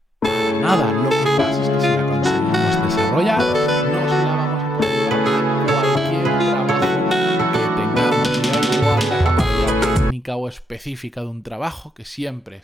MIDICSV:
0, 0, Header, 1, 7, 480
1, 0, Start_track
1, 0, Tempo, 571429
1, 207, Time_signature, 4, 2, 24, 8
1, 8488, End_track
2, 0, Start_track
2, 0, Title_t, "Kora"
2, 0, Program_c, 0, 46
2, 4291, Note_on_c, 0, 71, 72
2, 4298, Note_on_c, 0, 68, 58
2, 4416, Note_on_c, 0, 69, 67
2, 4423, Note_on_c, 0, 66, 51
2, 4466, Note_off_c, 0, 68, 0
2, 4771, Note_on_c, 0, 73, 72
2, 4774, Note_off_c, 0, 69, 0
2, 4777, Note_on_c, 0, 69, 59
2, 5248, Note_off_c, 0, 71, 0
2, 5251, Note_on_c, 0, 71, 73
2, 5257, Note_on_c, 0, 68, 53
2, 5308, Note_off_c, 0, 69, 0
2, 5612, Note_off_c, 0, 73, 0
2, 5616, Note_on_c, 0, 73, 74
2, 5622, Note_on_c, 0, 69, 63
2, 5651, Note_off_c, 0, 66, 0
2, 5672, Note_off_c, 0, 68, 0
2, 5727, Note_off_c, 0, 71, 0
2, 5731, Note_on_c, 0, 71, 68
2, 5738, Note_on_c, 0, 66, 52
2, 6208, Note_off_c, 0, 69, 0
2, 6211, Note_on_c, 0, 69, 67
2, 6214, Note_off_c, 0, 66, 0
2, 6217, Note_on_c, 0, 66, 54
2, 6331, Note_off_c, 0, 66, 0
2, 6335, Note_on_c, 0, 66, 73
2, 6341, Note_on_c, 0, 62, 53
2, 6392, Note_off_c, 0, 73, 0
2, 6687, Note_off_c, 0, 71, 0
2, 6691, Note_on_c, 0, 71, 76
2, 6694, Note_off_c, 0, 66, 0
2, 6697, Note_on_c, 0, 66, 62
2, 7167, Note_off_c, 0, 69, 0
2, 7170, Note_on_c, 0, 69, 82
2, 7174, Note_off_c, 0, 66, 0
2, 7177, Note_on_c, 0, 66, 63
2, 7532, Note_off_c, 0, 71, 0
2, 7536, Note_on_c, 0, 71, 69
2, 7542, Note_on_c, 0, 68, 55
2, 7593, Note_off_c, 0, 69, 0
2, 7752, Note_off_c, 0, 62, 0
2, 7775, Note_on_c, 0, 69, 76
2, 7779, Note_off_c, 0, 66, 0
2, 7782, Note_on_c, 0, 66, 55
2, 7826, Note_off_c, 0, 68, 0
2, 8127, Note_off_c, 0, 71, 0
2, 8131, Note_on_c, 0, 71, 79
2, 8137, Note_on_c, 0, 68, 59
2, 8188, Note_off_c, 0, 69, 0
2, 8256, Note_on_c, 0, 69, 76
2, 8259, Note_off_c, 0, 66, 0
2, 8262, Note_on_c, 0, 66, 58
2, 8306, Note_off_c, 0, 68, 0
2, 8488, Note_off_c, 0, 66, 0
2, 8488, Note_off_c, 0, 69, 0
2, 8488, Note_off_c, 0, 71, 0
2, 8488, End_track
3, 0, Start_track
3, 0, Title_t, "Alto saxophone"
3, 0, Program_c, 1, 65
3, 212, Note_on_c, 1, 69, 92
3, 414, Note_off_c, 1, 69, 0
3, 576, Note_on_c, 1, 68, 65
3, 673, Note_off_c, 1, 68, 0
3, 931, Note_on_c, 1, 69, 77
3, 1036, Note_off_c, 1, 69, 0
3, 1056, Note_on_c, 1, 68, 80
3, 1152, Note_off_c, 1, 68, 0
3, 1171, Note_on_c, 1, 64, 84
3, 1276, Note_off_c, 1, 64, 0
3, 1536, Note_on_c, 1, 65, 72
3, 1633, Note_off_c, 1, 65, 0
3, 1892, Note_on_c, 1, 66, 75
3, 1996, Note_off_c, 1, 66, 0
3, 2133, Note_on_c, 1, 66, 92
3, 2335, Note_off_c, 1, 66, 0
3, 2497, Note_on_c, 1, 69, 65
3, 2593, Note_off_c, 1, 69, 0
3, 2853, Note_on_c, 1, 71, 71
3, 2957, Note_off_c, 1, 71, 0
3, 2978, Note_on_c, 1, 69, 74
3, 3074, Note_off_c, 1, 69, 0
3, 3092, Note_on_c, 1, 71, 76
3, 3196, Note_off_c, 1, 71, 0
3, 3456, Note_on_c, 1, 66, 62
3, 3552, Note_off_c, 1, 66, 0
3, 4052, Note_on_c, 1, 69, 98
3, 4254, Note_off_c, 1, 69, 0
3, 4417, Note_on_c, 1, 68, 69
3, 4513, Note_off_c, 1, 68, 0
3, 4771, Note_on_c, 1, 69, 68
3, 4876, Note_off_c, 1, 69, 0
3, 4897, Note_on_c, 1, 68, 74
3, 4993, Note_off_c, 1, 68, 0
3, 5012, Note_on_c, 1, 64, 76
3, 5116, Note_off_c, 1, 64, 0
3, 5376, Note_on_c, 1, 65, 70
3, 5473, Note_off_c, 1, 65, 0
3, 5731, Note_on_c, 1, 66, 77
3, 5836, Note_off_c, 1, 66, 0
3, 5971, Note_on_c, 1, 66, 107
3, 6174, Note_off_c, 1, 66, 0
3, 6337, Note_on_c, 1, 69, 70
3, 6433, Note_off_c, 1, 69, 0
3, 6692, Note_on_c, 1, 71, 78
3, 6796, Note_off_c, 1, 71, 0
3, 6816, Note_on_c, 1, 69, 75
3, 6912, Note_off_c, 1, 69, 0
3, 6932, Note_on_c, 1, 71, 85
3, 7036, Note_off_c, 1, 71, 0
3, 7297, Note_on_c, 1, 66, 69
3, 7393, Note_off_c, 1, 66, 0
3, 7411, Note_on_c, 1, 69, 80
3, 7516, Note_off_c, 1, 69, 0
3, 7651, Note_on_c, 1, 66, 78
3, 7756, Note_off_c, 1, 66, 0
3, 7892, Note_on_c, 1, 68, 107
3, 8094, Note_off_c, 1, 68, 0
3, 8256, Note_on_c, 1, 68, 76
3, 8353, Note_off_c, 1, 68, 0
3, 8488, End_track
4, 0, Start_track
4, 0, Title_t, "Grand piano"
4, 0, Program_c, 2, 0
4, 186, Note_on_c, 2, 57, 61
4, 200, Note_on_c, 2, 64, 58
4, 215, Note_on_c, 2, 68, 54
4, 229, Note_on_c, 2, 73, 70
4, 339, Control_c, 2, 64, 127
4, 1138, Note_off_c, 2, 57, 0
4, 1145, Note_off_c, 2, 64, 0
4, 1152, Note_off_c, 2, 68, 0
4, 1157, Note_on_c, 2, 49, 62
4, 1159, Note_off_c, 2, 73, 0
4, 1164, Note_on_c, 2, 61, 57
4, 1171, Note_on_c, 2, 65, 56
4, 1178, Note_on_c, 2, 68, 69
4, 1180, Control_c, 2, 64, 0
4, 1317, Control_c, 2, 64, 127
4, 1866, Note_on_c, 2, 54, 64
4, 1867, Note_off_c, 2, 61, 0
4, 1880, Note_on_c, 2, 61, 61
4, 1882, Note_off_c, 2, 49, 0
4, 1889, Note_off_c, 2, 65, 0
4, 1893, Note_off_c, 2, 68, 0
4, 1894, Note_on_c, 2, 64, 59
4, 1898, Control_c, 2, 64, 0
4, 1908, Note_on_c, 2, 69, 70
4, 2047, Control_c, 2, 64, 127
4, 2818, Note_off_c, 2, 54, 0
4, 2825, Note_off_c, 2, 61, 0
4, 2825, Note_on_c, 2, 59, 61
4, 2832, Note_off_c, 2, 64, 0
4, 2839, Note_off_c, 2, 69, 0
4, 2840, Note_on_c, 2, 66, 57
4, 2854, Note_on_c, 2, 69, 57
4, 2859, Control_c, 2, 64, 0
4, 2867, Note_on_c, 2, 73, 53
4, 2914, Note_off_c, 2, 73, 0
4, 2922, Note_on_c, 2, 74, 68
4, 2998, Control_c, 2, 64, 127
4, 4012, Note_off_c, 2, 59, 0
4, 4020, Note_off_c, 2, 66, 0
4, 4026, Note_on_c, 2, 57, 62
4, 4027, Note_off_c, 2, 69, 0
4, 4040, Note_on_c, 2, 64, 55
4, 4054, Note_on_c, 2, 68, 56
4, 4058, Control_c, 2, 64, 0
4, 4062, Note_off_c, 2, 74, 0
4, 4068, Note_on_c, 2, 73, 70
4, 4227, Control_c, 2, 64, 127
4, 4977, Note_off_c, 2, 57, 0
4, 4984, Note_off_c, 2, 64, 0
4, 4992, Note_off_c, 2, 68, 0
4, 4997, Note_on_c, 2, 49, 66
4, 4999, Note_off_c, 2, 73, 0
4, 5004, Note_on_c, 2, 61, 56
4, 5010, Note_on_c, 2, 62, 47
4, 5017, Control_c, 2, 64, 0
4, 5017, Note_on_c, 2, 68, 70
4, 5065, Note_on_c, 2, 65, 56
4, 5066, Note_off_c, 2, 62, 0
4, 5170, Control_c, 2, 64, 127
4, 5706, Note_on_c, 2, 54, 62
4, 5707, Note_off_c, 2, 61, 0
4, 5719, Note_on_c, 2, 61, 56
4, 5722, Note_off_c, 2, 49, 0
4, 5733, Note_off_c, 2, 68, 0
4, 5733, Note_on_c, 2, 64, 58
4, 5738, Control_c, 2, 64, 0
4, 5747, Note_on_c, 2, 69, 71
4, 5756, Note_off_c, 2, 65, 0
4, 5909, Control_c, 2, 64, 127
4, 6657, Note_off_c, 2, 54, 0
4, 6664, Note_off_c, 2, 61, 0
4, 6666, Note_on_c, 2, 47, 64
4, 6671, Note_off_c, 2, 64, 0
4, 6679, Note_off_c, 2, 69, 0
4, 6680, Note_on_c, 2, 59, 57
4, 6694, Note_on_c, 2, 62, 59
4, 6699, Control_c, 2, 64, 0
4, 6708, Note_on_c, 2, 69, 69
4, 6861, Control_c, 2, 64, 127
4, 7853, Note_off_c, 2, 47, 0
4, 7860, Note_off_c, 2, 59, 0
4, 7867, Note_off_c, 2, 62, 0
4, 7874, Note_off_c, 2, 69, 0
4, 7876, Note_on_c, 2, 57, 75
4, 7883, Note_on_c, 2, 64, 67
4, 7890, Note_on_c, 2, 68, 67
4, 7897, Note_on_c, 2, 72, 65
4, 7900, Control_c, 2, 64, 0
4, 7949, Note_off_c, 2, 72, 0
4, 7952, Note_on_c, 2, 73, 83
4, 8051, Control_c, 2, 64, 127
4, 8488, Note_off_c, 2, 57, 0
4, 8488, Note_off_c, 2, 64, 0
4, 8488, Note_off_c, 2, 68, 0
4, 8488, Note_off_c, 2, 73, 0
4, 8488, End_track
5, 0, Start_track
5, 0, Title_t, "Analog synth pad"
5, 0, Program_c, 3, 89
5, 208, Note_on_c, 3, 49, 78
5, 208, Note_on_c, 3, 68, 82
5, 209, Note_on_c, 3, 57, 69
5, 1158, Note_off_c, 3, 68, 0
5, 1159, Note_off_c, 3, 57, 0
5, 1169, Note_on_c, 3, 56, 72
5, 1169, Note_on_c, 3, 65, 84
5, 1871, Note_off_c, 3, 49, 0
5, 1881, Note_off_c, 3, 56, 0
5, 1881, Note_off_c, 3, 65, 0
5, 1886, Note_on_c, 3, 52, 75
5, 1887, Note_on_c, 3, 66, 87
5, 1888, Note_on_c, 3, 57, 71
5, 2837, Note_off_c, 3, 52, 0
5, 2838, Note_off_c, 3, 57, 0
5, 2838, Note_off_c, 3, 66, 0
5, 2847, Note_on_c, 3, 50, 78
5, 2847, Note_on_c, 3, 59, 76
5, 2847, Note_on_c, 3, 69, 86
5, 4035, Note_off_c, 3, 50, 0
5, 4035, Note_off_c, 3, 59, 0
5, 4035, Note_off_c, 3, 69, 0
5, 4047, Note_on_c, 3, 57, 69
5, 4047, Note_on_c, 3, 68, 85
5, 4048, Note_on_c, 3, 49, 82
5, 4998, Note_off_c, 3, 57, 0
5, 4998, Note_off_c, 3, 68, 0
5, 5007, Note_on_c, 3, 56, 68
5, 5007, Note_on_c, 3, 65, 85
5, 5711, Note_off_c, 3, 49, 0
5, 5720, Note_off_c, 3, 56, 0
5, 5720, Note_off_c, 3, 65, 0
5, 5728, Note_on_c, 3, 52, 81
5, 5728, Note_on_c, 3, 57, 69
5, 5728, Note_on_c, 3, 66, 87
5, 6678, Note_off_c, 3, 52, 0
5, 6678, Note_off_c, 3, 57, 0
5, 6678, Note_off_c, 3, 66, 0
5, 6686, Note_on_c, 3, 50, 80
5, 6686, Note_on_c, 3, 69, 91
5, 6687, Note_on_c, 3, 59, 77
5, 7875, Note_off_c, 3, 50, 0
5, 7875, Note_off_c, 3, 59, 0
5, 7875, Note_off_c, 3, 69, 0
5, 7886, Note_on_c, 3, 49, 83
5, 7886, Note_on_c, 3, 57, 75
5, 7886, Note_on_c, 3, 68, 85
5, 8488, Note_off_c, 3, 49, 0
5, 8488, Note_off_c, 3, 57, 0
5, 8488, Note_off_c, 3, 68, 0
5, 8488, End_track
6, 0, Start_track
6, 0, Title_t, "Log drum bass"
6, 0, Program_c, 4, 39
6, 7888, Note_on_c, 4, 33, 104
6, 8462, Note_off_c, 4, 33, 0
6, 8488, End_track
7, 0, Start_track
7, 0, Title_t, "Drums"
7, 6927, Note_on_c, 9, 38, 54
7, 7008, Note_off_c, 9, 38, 0
7, 7008, Note_on_c, 9, 38, 52
7, 7088, Note_off_c, 9, 38, 0
7, 7088, Note_on_c, 9, 38, 64
7, 7168, Note_off_c, 9, 38, 0
7, 7168, Note_on_c, 9, 38, 58
7, 7247, Note_off_c, 9, 38, 0
7, 7247, Note_on_c, 9, 38, 78
7, 7328, Note_off_c, 9, 38, 0
7, 7328, Note_on_c, 9, 38, 68
7, 7407, Note_on_c, 9, 45, 82
7, 7412, Note_off_c, 9, 38, 0
7, 7488, Note_off_c, 9, 45, 0
7, 7488, Note_on_c, 9, 45, 72
7, 7567, Note_on_c, 9, 38, 97
7, 7572, Note_off_c, 9, 45, 0
7, 7651, Note_off_c, 9, 38, 0
7, 7728, Note_on_c, 9, 43, 100
7, 7807, Note_off_c, 9, 43, 0
7, 7807, Note_on_c, 9, 43, 85
7, 7888, Note_on_c, 9, 36, 125
7, 7888, Note_on_c, 9, 82, 72
7, 7889, Note_on_c, 9, 64, 83
7, 7891, Note_off_c, 9, 43, 0
7, 7972, Note_off_c, 9, 36, 0
7, 7972, Note_off_c, 9, 82, 0
7, 7973, Note_off_c, 9, 64, 0
7, 8128, Note_on_c, 9, 82, 45
7, 8212, Note_off_c, 9, 82, 0
7, 8251, Note_on_c, 9, 37, 110
7, 8255, Note_on_c, 9, 82, 69
7, 8259, Note_on_c, 9, 26, 85
7, 8335, Note_off_c, 9, 37, 0
7, 8339, Note_off_c, 9, 82, 0
7, 8343, Note_off_c, 9, 26, 0
7, 8368, Note_on_c, 9, 36, 98
7, 8368, Note_on_c, 9, 82, 75
7, 8371, Note_on_c, 9, 64, 61
7, 8452, Note_off_c, 9, 36, 0
7, 8452, Note_off_c, 9, 82, 0
7, 8455, Note_off_c, 9, 64, 0
7, 8488, End_track
0, 0, End_of_file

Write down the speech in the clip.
Para nada. Lo que pasa es que si la conseguimos desarrollar, nos la vamos a poder llevar a cualquier trabajo que tengamos y da igual la capacidad técnica o específica de un trabajo, que siempre